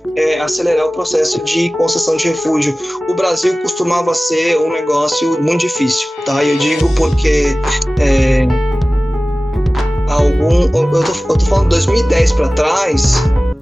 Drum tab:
CC |----------------|----------------|----------------|----------------|
CP |----------------|----------------|----------------|----------------|
BD |----------------|----------------|----------------|----------------|

CC |x---------------|----------------|----------------|----------------|
CP |--------x-------|------------x---|--------x-------|------------x---|
BD |o--o-------o-o--|---o-------o----|o--o-------o-o--|---o-------o-o--|